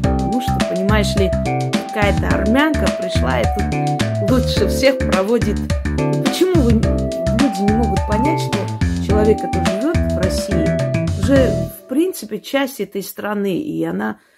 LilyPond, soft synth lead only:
\new Staff \with { instrumentName = "Soft synth lead" } { \time 4/4 \key e \minor \tempo 4 = 106 g''4 e''4 e''8 fis''16. fis''32 g''8. r16 | e''2 fis''8 fis''8 e''8 c''8~ | c''4. r2 r8 | e''4 g''4 a''4. r8 |
g''4 e''4 d''8 e''4 r8 | e''8 r2. r8 | }